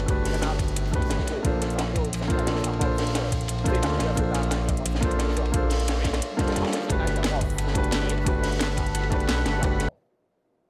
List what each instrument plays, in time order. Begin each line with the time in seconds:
Already playing: felt piano A3 D4 F#4 G4 B4
0.06 analog synth bass G1, felt piano A3 D4 F#4 G4, kick, closed hi-hat, ride
0.10 felt piano B4
0.25 snare, closed hi-hat, open hi-hat
0.34 closed hi-hat
0.42 snare, closed hi-hat, ride
0.59 kick, closed hi-hat, ride
0.68 closed hi-hat
0.76 closed hi-hat, ride
0.85 ride
0.91 analog synth bass G2, felt piano A3 D4 F#4 G4 B4, kick, closed hi-hat, ride
1.02 analog synth bass B1, closed hi-hat, ride
1.10 analog synth bass G1, snare, closed hi-hat, ride
1.19 kick, snare
1.27 snare, closed hi-hat, ride
1.43 analog synth bass A#1, felt piano A#3 D4 F4 A4, kick, closed hi-hat, ride
1.47 felt piano C5
1.62 snare, closed hi-hat, ride
1.70 closed hi-hat
1.78 snare, closed hi-hat, ride
1.95 kick, closed hi-hat, ride
2.05 closed hi-hat
2.13 analog synth bass A#1, closed hi-hat, ride
2.21 snare
2.28 felt piano A#3 D4 F4 A4, kick, closed hi-hat, ride
2.32 felt piano C5
2.39 closed hi-hat, ride
2.47 snare, closed hi-hat, ride
2.55 snare
2.64 analog synth bass A#1, closed hi-hat, ride
2.73 ride
2.79 analog synth bass A#1, felt piano A#3 D4 F4 A4 C5, kick, closed hi-hat, ride
2.98 snare, closed hi-hat, open hi-hat
3.07 closed hi-hat
3.15 snare, closed hi-hat, ride
3.32 kick, closed hi-hat, ride
3.41 closed hi-hat
3.48 analog synth bass A#1, closed hi-hat, ride
3.58 ride
3.64 felt piano A#3 D4 F4 A4 C5, kick, closed hi-hat, ride
3.74 closed hi-hat, ride
3.82 analog synth bass D2, snare, closed hi-hat, ride
3.92 snare
3.99 analog synth bass A#1, snare, closed hi-hat, ride
4.15 analog synth bass A#1, felt piano A#3 D4 F4 A4, kick, closed hi-hat, ride
4.19 felt piano C5
4.34 snare, closed hi-hat, ride
4.43 closed hi-hat
4.51 snare, closed hi-hat, ride
4.69 kick, closed hi-hat, ride
4.77 closed hi-hat
4.86 analog synth bass A#1, closed hi-hat, ride
4.95 snare
5.01 felt piano A#3 D4 F4 A4, kick, closed hi-hat, ride
5.05 felt piano C5
5.11 closed hi-hat, ride
5.19 snare, closed hi-hat, ride
5.28 snare
5.36 analog synth bass A#1, closed hi-hat, ride
5.45 ride
5.52 analog synth bass A#1, felt piano A#3 D4 F4 A4, kick, closed hi-hat, ride
5.56 felt piano C5
5.70 snare, closed hi-hat, open hi-hat
5.80 closed hi-hat
5.88 snare, closed hi-hat, ride
6.04 kick, snare, closed hi-hat, ride
6.13 snare, closed hi-hat, ride
6.22 closed hi-hat, swell
6.37 analog synth bass F1, felt piano A#3 D4 F4 A4, kick, snare, closed hi-hat, ride
6.41 felt piano C5
6.47 snare, closed hi-hat, ride
6.51 snare, ride
6.56 analog synth bass F1, snare, closed hi-hat, ride
6.64 snare, ride
6.72 snare, closed hi-hat, ride
6.88 analog synth bass G1, felt piano A3 D4 F#4 G4, analog synth pad A4 F#5 B5, kick, closed hi-hat, ride
6.92 felt piano B4
7.07 snare, closed hi-hat, ride
7.16 closed hi-hat
7.24 snare, closed hi-hat, ride
7.41 kick, closed hi-hat, ride
7.50 closed hi-hat
7.58 analog synth bass G1, closed hi-hat, ride
7.67 snare
7.73 felt piano A3 D4 F#4 G4 B4, kick, closed hi-hat, ride
7.83 closed hi-hat, ride
7.92 snare, closed hi-hat, ride
8.02 snare
8.09 analog synth bass G1, closed hi-hat, ride
8.18 ride
8.24 analog synth bass G1, felt piano A3 D4 F#4 G4, kick, closed hi-hat, ride
8.29 felt piano B4
8.43 snare, closed hi-hat, open hi-hat
8.52 closed hi-hat
8.60 snare, closed hi-hat, ride
8.77 kick, closed hi-hat, ride
8.86 closed hi-hat
8.95 analog synth bass G1, closed hi-hat, ride
9.03 ride
9.10 felt piano A3 D4 F#4 G4 B4, kick, closed hi-hat, ride
9.20 closed hi-hat, ride
9.28 analog synth bass B1, snare, closed hi-hat, ride
9.37 snare
9.45 analog synth bass G1, snare, closed hi-hat, ride
9.61 analog synth bass G1, felt piano A3 D4 F#4 G4 B4, kick, closed hi-hat, ride
9.79 snare, closed hi-hat, ride